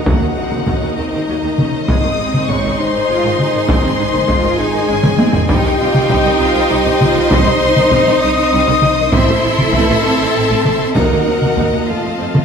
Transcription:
Already playing: string section A#3 D#4 A#4 D#5, viola section D#4, violin section D#5 A#5
0.06 double bass section D#2, viola section F#3, cello section A#3, french horn section F#4, violin section F#5, taiko
0.22 double bass section D#2, viola section D#3
0.37 double bass section D#2, viola section D#3, cello section C4
0.52 double bass section D#2, viola section D#3, taiko mid
0.66 double bass section D#2, viola section F#3, cello section C#4, taiko
0.82 double bass section D#2, viola section D#3
0.96 double bass section D#2, viola section D#3, cello section C4, french horn section D#4, violin section D#5
1.12 double bass section D#2, viola section D#3
1.28 double bass section D#2, viola section F#3, cello section A#3
1.43 double bass section D#2, viola section D#3
1.58 double bass section D#2, viola section D#3, cello section C#4, taiko mid
1.73 double bass section D#2, viola section D#3
1.87 double bass section G#1, string section G#3 D#4 G#4 D#5, viola section G#3 D#4, cello section C4, violin section D#5 C6 D#6, french horn section D#5, taiko
2.04 double bass section G#1, viola section D#3
2.19 double bass section G#1, viola section C3
2.34 double bass section G#1, viola section D#3, taiko mid
2.48 double bass section G#1, viola section G#3, french horn section C#5, violin section C#6, taiko
2.65 double bass section G#1, viola section D#3
2.79 double bass section G#1, viola section C3, cello section D#4, french horn section C5, violin section C6
2.94 double bass section G#1, viola section D#3
3.09 double bass section G#1, viola section G#3, cello section F4
3.25 double bass section G#1, viola section D#3
3.39 double bass section G#1, viola section C3, cello section D#4, taiko mid
3.54 double bass section G#1, viola section D#3
3.68 double bass section G#1, viola section G#3, cello section C4, french horn section C5, violin section C6, taiko
3.82 double bass section G#1, viola section D#3
3.98 double bass section G#1, viola section C3, cello section D#4
4.13 double bass section G#1, viola section D#3, taiko mid
4.28 double bass section G#1, viola section G#3, cello section F4, taiko
4.43 double bass section G#1, viola section D#3
4.58 double bass section G#1, viola section C3, cello section D#4, french horn section G#4, violin section G#5
4.73 double bass section G#1, viola section D#3
4.88 double bass section G#1, viola section G#3, cello section C#4
5.04 double bass section G#1, viola section D#3, taiko mid
5.19 double bass section G#1, viola section C3, cello section C4, taiko high
5.34 double bass section G#1, viola section D#3, taiko low
5.48 double bass section C2, viola section G3 D#4, string section C4 D#4 C5 D#5, cello section D#4, french horn section G4, violin section D#5 G5 C6, taiko
5.64 double bass section C2, viola section D#3
5.79 double bass section C2, viola section C3, cello section F4
5.94 double bass section C2, viola section D#3, taiko mid
6.09 double bass section C2, viola section G3, cello section D#4, taiko
6.24 double bass section C2, viola section D#3
6.39 double bass section C2, viola section C3, cello section F4
6.55 double bass section C2, viola section D#3
6.70 double bass section C2, viola section G3, cello section D#4
6.85 double bass section C2, viola section D#3
7.00 double bass section C2, viola section C3, cello section F4, taiko mid
7.16 double bass section C2, viola section D#3
7.30 double bass section C2, viola section G3, cello section D#4, french horn section C5, violin section C6, taiko
7.47 double bass section C2, viola section D#3
7.62 double bass section C2, viola section C3
7.77 double bass section C2, viola section D#3, taiko mid
7.91 double bass section C2, viola section G3, taiko
8.07 double bass section C2, viola section D#3
8.21 double bass section C2, viola section C3, french horn section D#5, violin section D#6
8.37 double bass section C2, viola section D#3
8.52 double bass section C2, viola section G3
8.67 double bass section C2, viola section D#3
8.82 double bass section C2, viola section C3, taiko mid
8.98 double bass section C2, viola section D#3
9.11 double bass section A1, viola section C4 A4, cello section E4, string section E4 A4 E5, french horn section C5, violin section E5 C6, taiko
9.29 double bass section A1, viola section A3
9.44 double bass section A1, viola section E3
9.58 double bass section A1, viola section A3, taiko mid
9.73 double bass section A1, viola section C4, french horn section B4, violin section B5, taiko
9.89 double bass section A1, viola section A3
10.03 double bass section A1, viola section E3, cello section C4, french horn section A4, violin section A5
10.20 double bass section A1, viola section A3
10.35 double bass section A1, viola section C4
10.50 double bass section A1, viola section A3
10.65 double bass section A1, viola section E3, taiko mid
10.80 double bass section A1, viola section A3
10.94 double bass section D#2, timpani D#3, string section A#3 D#4 A#4 D#5, viola section D#4 A#4, cello section D#4, french horn section F#4, violin section D#5 F#5 A#5, taiko
11.12 double bass section D#2, viola section A#3
11.27 double bass section D#2, viola section F#3, cello section C4
11.42 double bass section D#2, viola section A#3, taiko mid
11.57 double bass section D#2, cello section A#3, viola section D#4, taiko
11.73 double bass section D#2, viola section A#3
11.87 double bass section F2, viola section F3 F4, cello section A3, string section C4 F4 A4, french horn section F4, violin section F5 A5
12.03 double bass section F2, viola section A3
12.18 double bass section F2, viola section C4
12.34 double bass section F2, viola section A3, taiko mid

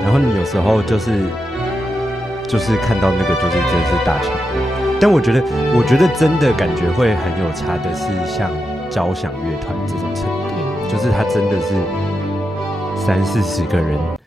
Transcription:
Already playing: viola section B4, violin section B5
0.21 french horn section B3 E4, viola section A4, flute C#5, violin section A5
0.53 double bass section E1, cello section E2, viola section G4, violin section G5
0.69 viola section F#4, violin section F#5
0.86 french horn section B3 E4, flute B4
1.20 french horn section B3 E4, viola section E4, violin section E5
1.52 double bass section B1, cello section B2, viola section F#4, flute D5, violin section F#5
1.69 viola section G4, violin section G5
1.86 french horn section B3 D4, flute E5
2.21 french horn section B3 D4, flute D5
2.53 double bass section B1, cello section B2, viola section D5, violin section D6
2.68 viola section B4, violin section B5
2.85 french horn section B3 D4, flute G5
3.18 french horn section B3 D4, viola section D5, flute F#5, violin section D6
3.51 double bass section C2, cello section C3, viola section C5, violin section C6
3.66 viola section B4, violin section B5
3.83 french horn section A3 E4
4.17 french horn section A3 E4, viola section A4, violin section A5
4.50 double bass section C2, cello section C3, viola section G4, flute E5, violin section G5
4.83 french horn section A3 E4, flute G5
5.19 french horn section A3 E4
5.50 double bass section D2, timpani D3, cello section D3, viola section A4, flute F#5, violin section A5
5.83 french horn section F#3 D4, viola section B4, flute F#5, violin section B5
6.17 french horn section F#3 D4, viola section A4, violin section A5
6.49 double bass section E1, cello section E2, viola section G4, flute E5, violin section G5
6.66 viola section F#4, violin section F#5
6.84 french horn section G3 C4, flute A5
7.18 french horn section G3 C4, viola section E4, violin section E5, flute G5
7.54 double bass section D2, cello section D2, viola section F#4, violin section F#5, flute F#5
7.91 bassoon F#3, french horn section A3 D4
8.28 bassoon A3, french horn section A3 D4
8.61 double bass section D2, cello section D2, bassoon F#3
8.79 bassoon B3
8.99 french horn section A3 D4
9.17 bassoon A3
9.33 french horn section A3 D4 E4, violin section E4
9.68 double bass section G1, timpani G2, cello section G2, bassoon D3, violin section D4, french horn section D4, flute B5
9.85 french horn section E4, violin section E4
10.04 viola section B3 G4, violin section D5
10.22 french horn section F#4, violin section F#4
10.41 viola section B3 G4, french horn section G4, violin section G4 D5
10.77 double bass section F#1, cello section F#2, violin section A4, french horn section A4, flute A5
10.93 french horn section C5, violin section C5
11.12 viola section A3 D4, violin section B4 D5, french horn section B4
11.49 viola section A3 D4, french horn section A4, violin section A4 D5
11.76 french horn section G4, violin section G4
11.84 double bass section G1, cello section G2, bassoon D3, violin section E4, french horn section E4, flute B5
12.19 viola section G3 D4, french horn section D4, violin section D4 B4
12.56 viola section G3 D4, violin section G4 B4, french horn section G4
12.73 violin section F#4, french horn section F#4
12.88 double bass section G1, cello section G2, violin section E4, french horn section E4
13.24 viola section G3 D4, violin section D4 B4, french horn section D4
13.61 viola section G3 D4, violin section C4 B4, french horn section C4
13.95 double bass section E1, cello section E2, bassoon G3, french horn section B3, violin section B3, flute B5
14.12 french horn section C4, violin section C4

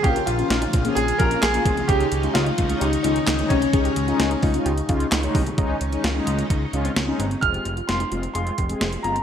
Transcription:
Already playing: string machine C#3 F3 A#3 C4 F4
0.03 analog synth bass A#1, analog polysynth A#3 C#4 F4, grand piano G4, synth pluck G#4, kick, closed hi-hat
0.16 synth pluck G4, closed hi-hat
0.26 analog synth bass A#1, grand piano F4, closed hi-hat
0.39 analog polysynth A#3 C#4 F4, synth pluck F4, closed hi-hat
0.50 analog synth bass A#1, synth pluck D#4, snare, closed hi-hat
0.62 synth pluck D#4, closed hi-hat
0.73 analog synth bass A#1, synth pluck F4, kick, closed hi-hat
0.85 analog polysynth A#3 C#4 G#4, closed hi-hat
0.95 analog synth bass A#1, grand piano G#4, synth pluck G#4, closed hi-hat
1.08 closed hi-hat
1.18 analog synth bass A#1, analog polysynth A#3 C#4 F4, synth pluck G4, grand piano A#4, kick, closed hi-hat
1.31 closed hi-hat
1.41 analog synth bass A#1, synth pluck F4, grand piano G#4, snare, clap, closed hi-hat
1.54 analog polysynth A#3 C#4 F4, closed hi-hat
1.66 analog synth bass C2, synth pluck G#4, kick, closed hi-hat
1.77 closed hi-hat
1.87 analog synth bass C#2, string machine G#2 D#3 C#4 D#4, analog polysynth G#3 C#4 D#4, grand piano G4, synth pluck G#4, kick, closed hi-hat
2.00 synth pluck G4, closed hi-hat
2.12 analog synth bass C#2, closed hi-hat
2.23 analog polysynth G#3 C#4 D#4, synth pluck F4, closed hi-hat
2.34 analog synth bass C#2, synth pluck D#4, grand piano F4, snare, closed hi-hat
2.46 synth pluck D#4, closed hi-hat
2.58 analog synth bass C#2, synth pluck F4, kick, closed hi-hat
2.69 analog polysynth G#3 C#4 D#4, closed hi-hat
2.80 analog synth bass C#2, grand piano D#4, synth pluck G4, closed hi-hat
2.93 closed hi-hat
3.03 analog synth bass C#2, analog polysynth G#3 C#4 D#4, grand piano D#4, synth pluck F4, closed hi-hat
3.16 closed hi-hat
3.27 analog synth bass C#2, synth pluck D#4, snare, clap, closed hi-hat
3.39 analog polysynth G#3 C#4 D#4, closed hi-hat
3.49 analog synth bass C2, grand piano C#4, synth pluck G4, kick, closed hi-hat
3.62 closed hi-hat
3.73 analog synth bass C#2, analog polysynth G#3 C#4 D#4, synth pluck G#4, kick, closed hi-hat
3.85 synth pluck G4, closed hi-hat
3.96 analog synth bass C#2, closed hi-hat
4.08 analog polysynth G#3 C#4 D#4, synth pluck F4, closed hi-hat
4.20 analog synth bass C#2, synth pluck D#4, snare, closed hi-hat
4.31 synth pluck D#4, closed hi-hat
4.41 analog synth bass C#2, grand piano D#4, synth pluck F4, kick, open hi-hat
4.54 analog polysynth G#3 C#4 F4, closed hi-hat
4.66 analog synth bass C#2, synth pluck G4, closed hi-hat
4.78 closed hi-hat
4.89 analog synth bass C#2, analog polysynth G#3 C#4 F4, synth pluck F4, kick, closed hi-hat
5.00 closed hi-hat
5.12 analog synth bass C#2, synth pluck D#4, snare, clap, closed hi-hat
5.23 analog polysynth G#3 C#4 D#4, closed hi-hat
5.35 analog synth bass C2, synth pluck G4, kick, open hi-hat
5.47 closed hi-hat
5.58 analog synth bass C#2, string machine G#2 C#3 D#3 C#4 D#4, analog polysynth G#3 C#4 D#4, synth pluck D#4, kick, closed hi-hat
5.70 synth pluck C#4
5.81 analog synth bass C#2, synth pluck C#4, closed hi-hat
5.93 analog polysynth G#3 C#4 D#4, closed hi-hat
6.04 analog synth bass C#2, synth pluck F4, snare, closed hi-hat
6.16 analog polysynth G#3 C#4 D#4
6.27 analog synth bass C#2, synth pluck F4, closed hi-hat
6.39 closed hi-hat
6.50 analog synth bass C#2, synth pluck D#4, kick, closed hi-hat
6.73 analog synth bass C#2, analog polysynth G#3 C#4 F4, synth pluck D#4, closed hi-hat
6.85 synth pluck C4, closed hi-hat
6.96 analog synth bass C#2, snare, closed hi-hat
7.08 analog polysynth G#3 C#4 D#4, synth pluck C#4
7.19 analog synth bass G1, synth pluck C4, closed hi-hat
7.31 closed hi-hat
7.41 analog synth bass F1, analog polysynth G#3 C4 F4, synth pluck G#4, grand piano F6, kick, closed hi-hat
7.54 synth pluck G4, closed hi-hat
7.65 analog synth bass F1, closed hi-hat
7.77 synth pluck F4, closed hi-hat
7.88 analog synth bass F1, analog polysynth G#3 C4 F4, synth pluck D#4, grand piano C6, snare, closed hi-hat
8.00 synth pluck D#4, closed hi-hat
8.12 analog synth bass F1, analog polysynth G#3 C4 F4, synth pluck F4, closed hi-hat
8.23 closed hi-hat
8.34 analog synth bass F1, analog polysynth G#3 C4 F4, synth pluck G#4, grand piano C6, closed hi-hat
8.47 closed hi-hat
8.58 analog synth bass F1, synth pluck G4, kick, closed hi-hat
8.69 analog polysynth G#3 C4 G#4, closed hi-hat
8.81 analog synth bass F1, synth pluck F4, snare, closed hi-hat
8.93 closed hi-hat
9.03 analog synth bass G1, analog polysynth G#3 C4 F4, synth pluck G#4, grand piano A#5, closed hi-hat
9.16 closed hi-hat

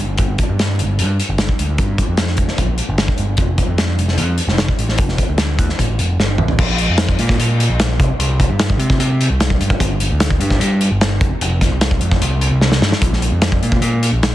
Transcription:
Already playing: picked electric bass G1
0.18 picked electric bass G1, kick, closed hi-hat
0.38 kick, closed hi-hat
0.49 picked electric bass G2
0.59 snare, closed hi-hat
0.79 picked electric bass G1, closed hi-hat
0.99 picked electric bass G2, closed hi-hat
1.20 closed hi-hat
1.29 picked electric bass G1
1.38 snare, closed hi-hat
1.49 kick
1.59 picked electric bass D2, closed hi-hat
1.78 picked electric bass G2, kick, closed hi-hat
1.98 kick, closed hi-hat
2.09 picked electric bass F2
2.17 snare, closed hi-hat
2.28 snare
2.37 picked electric bass F1, kick, closed hi-hat
2.48 snare
2.58 picked electric bass A#1, kick, closed hi-hat
2.78 closed hi-hat
2.89 picked electric bass G1
2.98 snare, closed hi-hat
3.08 kick
3.18 picked electric bass G1, closed hi-hat
3.37 picked electric bass F1, kick, closed hi-hat
3.58 kick, closed hi-hat
3.67 picked electric bass F2
3.78 snare, closed hi-hat
3.98 picked electric bass F1, closed hi-hat
4.08 snare
4.17 picked electric bass F2, closed hi-hat
4.38 closed hi-hat
4.47 picked electric bass F1, snare
4.58 snare, closed hi-hat
4.68 kick
4.78 picked electric bass A1, closed hi-hat
4.89 snare
4.98 picked electric bass F1, kick, closed hi-hat
5.09 snare
5.18 kick, closed hi-hat
5.29 picked electric bass D2
5.38 snare, closed hi-hat
5.59 picked electric bass D#2, kick, closed hi-hat
5.69 snare
5.79 picked electric bass A1, kick, closed hi-hat
5.99 picked electric bass F1, closed hi-hat
6.20 picked electric bass G1, snare
6.38 picked electric bass A1, mid tom
6.48 floor tom
6.58 picked electric bass A#1, kick, crash
6.78 closed hi-hat
6.88 picked electric bass F2
6.98 snare, closed hi-hat
7.09 kick
7.19 picked electric bass A#2, closed hi-hat
7.29 kick, snare
7.38 picked electric bass A#2, closed hi-hat
7.60 closed hi-hat
7.70 picked electric bass A#1
7.80 snare, closed hi-hat
8.00 picked electric bass C2, kick, closed hi-hat
8.19 picked electric bass C2, closed hi-hat
8.40 kick, closed hi-hat
8.49 picked electric bass G2
8.59 snare, closed hi-hat
8.70 kick
8.78 picked electric bass C3, closed hi-hat
8.90 kick, snare
9.00 picked electric bass C3, closed hi-hat
9.21 closed hi-hat
9.30 picked electric bass C2
9.40 snare, closed hi-hat
9.50 kick
9.60 picked electric bass G2, closed hi-hat
9.70 kick
9.80 picked electric bass G1, kick, closed hi-hat
10.00 closed hi-hat
10.11 picked electric bass D2
10.20 snare, closed hi-hat
10.30 kick
10.40 picked electric bass G2, closed hi-hat
10.50 kick, snare
10.60 picked electric bass G2, closed hi-hat
10.81 closed hi-hat
10.91 picked electric bass G1
11.01 snare, closed hi-hat
11.21 picked electric bass F1, kick, closed hi-hat
11.41 picked electric bass F1, closed hi-hat
11.61 kick, snare, closed hi-hat
11.72 picked electric bass C2
11.81 snare, closed hi-hat
11.91 kick
12.01 picked electric bass F2, closed hi-hat
12.11 kick, snare
12.22 picked electric bass C2, closed hi-hat
12.41 closed hi-hat
12.52 picked electric bass C2
12.61 snare
12.72 snare
12.82 picked electric bass G2, snare
12.92 snare
13.02 picked electric bass A#1, kick, closed hi-hat
13.13 snare
13.22 closed hi-hat
13.32 picked electric bass F2
13.42 snare, closed hi-hat
13.52 kick
13.62 picked electric bass A#2, closed hi-hat
13.72 kick
13.82 picked electric bass A#2, closed hi-hat
14.03 closed hi-hat
14.12 picked electric bass A#1
14.23 snare, closed hi-hat

